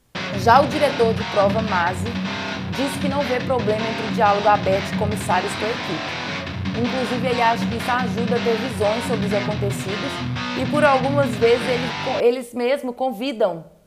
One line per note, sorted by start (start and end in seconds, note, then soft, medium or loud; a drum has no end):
0.16 0.24 B1 loud
0.16 0.25 F#2 loud
0.26 muted distorted electric guitar stroke medium
0.34 0.49 B1 medium
0.34 0.50 F#2 medium
0.54 0.62 B1 medium
0.54 0.62 F#2 medium
0.63 0.71 B1 medium
0.63 0.71 F#2 medium
0.72 1.00 C2 loud
0.72 1.00 G2 loud
0.72 1.00 C3 loud
1.01 1.16 B1 medium
1.01 1.16 F#2 medium
1.20 1.39 F#2 medium
1.20 1.39 C#3 medium
1.20 1.39 F#3 medium
1.40 1.48 B1 medium
1.40 1.48 F#2 medium
1.49 1.57 B1 medium
1.49 1.58 F#2 medium
1.58 1.66 B1 medium
1.58 1.67 F#2 medium
1.67 1.77 B1 loud
1.67 1.77 F#2 loud
1.78 muted distorted electric guitar stroke medium
1.87 2.02 B1 medium
1.87 2.02 F#2 medium
2.06 2.14 B1 medium
2.06 2.14 F#2 medium
2.15 2.25 B1 medium
2.15 2.25 F#2 medium
2.25 2.53 C2 medium
2.25 2.54 G2 loud
2.25 2.54 C3 loud
2.54 2.69 B1 medium
2.54 2.69 F#2 medium
2.73 2.92 F#2 medium
2.73 2.92 C#3 medium
2.73 2.92 F#3 loud
2.92 3.00 B1 medium
2.92 3.00 F#2 medium
3.01 3.09 B1 medium
3.01 3.09 F#2 medium
3.11 3.19 B1 medium
3.11 3.20 F#2 medium
3.20 3.28 B1 loud
3.20 3.30 F#2 loud
3.30 muted distorted electric guitar stroke medium
3.40 3.55 B1 medium
3.40 3.55 F#2 medium
3.59 3.68 B1 medium
3.59 3.68 F#2 medium
3.69 3.78 B1 medium
3.69 3.78 F#2 medium
3.78 4.06 C2 medium
3.78 4.07 G2 loud
3.78 4.07 C3 loud
4.07 4.22 B1 medium
4.07 4.22 F#2 medium
4.25 4.43 F#2 medium
4.25 4.44 C#3 medium
4.25 4.45 F#3 medium
4.44 4.53 B1 medium
4.44 4.53 F#2 medium
4.55 4.62 B1 medium
4.55 4.62 F#2 medium
4.63 4.71 B1 medium
4.63 4.71 F#2 medium
4.72 4.81 B1 loud
4.72 4.82 F#2 loud
4.83 muted distorted electric guitar stroke medium
4.93 5.08 B1 medium
4.93 5.08 F#2 medium
5.11 5.19 B1 medium
5.11 5.20 F#2 medium
5.21 5.30 B1 medium
5.21 5.30 F#2 medium
5.30 5.49 C2 medium
5.30 5.49 G2 medium
5.30 5.50 C3 loud
5.49 5.59 D2 medium
5.49 5.59 A2 medium
5.60 5.78 B1 medium
5.60 5.78 F#2 medium
5.60 5.79 B2 medium
5.78 6.06 D2 medium
5.78 6.07 A2 medium
5.78 6.07 D3 medium
6.07 6.26 E2 medium
6.07 6.26 B2 medium
6.07 6.26 E3 medium
6.26 6.35 B1 loud
6.26 6.36 F#2 loud
6.36 muted distorted electric guitar stroke medium
6.46 6.61 B1 medium
6.46 6.62 F#2 medium
6.65 6.73 B1 medium
6.65 6.73 F#2 medium
6.74 6.84 B1 medium
6.74 6.84 F#2 medium
6.84 7.12 C2 medium
6.84 7.13 G2 loud
6.84 7.13 C3 loud
7.13 7.28 B1 medium
7.13 7.28 F#2 medium
7.32 7.50 F#2 medium
7.32 7.51 C#3 medium
7.32 7.51 F#3 loud
7.52 7.60 B1 medium
7.52 7.61 F#2 medium
7.61 7.70 B1 medium
7.61 7.70 F#2 medium
7.71 7.79 B1 medium
7.71 7.79 F#2 medium
7.80 7.88 B1 loud
7.80 7.89 F#2 loud
7.89 muted distorted electric guitar stroke medium
7.99 8.14 B1 medium
7.99 8.14 F#2 medium
8.18 8.26 B1 medium
8.18 8.26 F#2 medium
8.28 8.35 B1 medium
8.28 8.36 F#2 medium
8.36 8.64 C2 loud
8.36 8.65 G2 loud
8.36 8.65 C3 loud
8.65 8.81 B1 medium
8.65 8.81 F#2 medium
8.84 9.03 F#2 medium
8.84 9.03 C#3 loud
8.84 9.04 F#3 loud
9.04 9.12 B1 medium
9.04 9.12 F#2 medium
9.13 9.21 B1 medium
9.13 9.21 F#2 medium
9.22 9.30 B1 medium
9.22 9.32 F#2 medium
9.31 9.39 E2 loud
9.31 9.41 B2 loud
9.41 muted distorted electric guitar stroke medium
9.51 9.67 E2 medium
9.51 9.67 B2 medium
9.70 9.78 E2 medium
9.70 9.79 B2 medium
9.79 9.88 E2 medium
9.79 9.88 B2 medium
9.88 10.16 F2 medium
9.88 10.17 C3 loud
9.88 10.18 F3 loud
10.17 10.33 E2 medium
10.17 10.33 B2 medium
10.36 10.55 B2 medium
10.36 10.56 F#3 medium
10.36 10.56 B3 medium
10.56 10.64 E2 medium
10.56 10.64 B2 medium
10.65 10.73 E2 medium
10.65 10.74 B2 medium
10.74 10.83 E2 medium
10.74 10.83 B2 medium
10.84 10.93 E2 loud
10.84 10.94 B2 loud
10.95 muted distorted electric guitar stroke medium
11.03 11.19 E2 medium
11.03 11.20 B2 medium
11.22 11.32 E2 medium
11.22 11.32 B2 medium
11.33 11.41 E2 medium
11.33 11.41 B2 medium
11.41 11.60 F2 loud
11.41 11.61 C3 loud
11.41 11.62 F3 loud
11.61 11.70 G2 medium
11.61 11.71 D3 loud
11.70 11.89 E2 medium
11.70 11.89 B2 loud
11.70 11.90 E3 loud
11.89 12.18 G2 medium
11.89 12.19 D3 medium
11.89 12.19 G3 medium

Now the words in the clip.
Já o diretor de prova, Masi, diz que não vê problema entre o diálogo aberto de comissários com a equipe. Inclusive, ele acha que isso ajuda a ter visões sobre os acontecidos e, por algumas vezes, ele, eles mesmos convidam